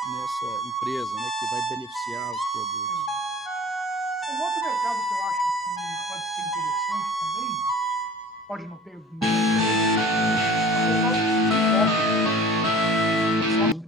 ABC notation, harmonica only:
X:1
M:6/8
L:1/8
Q:3/8=52
K:Alyd
V:1 name="Harmonica"
c'2 c' a2 b | c'2 g f2 a | b2 b g2 b | c'2 b z3 |
g a f4 | e d c e2 z |]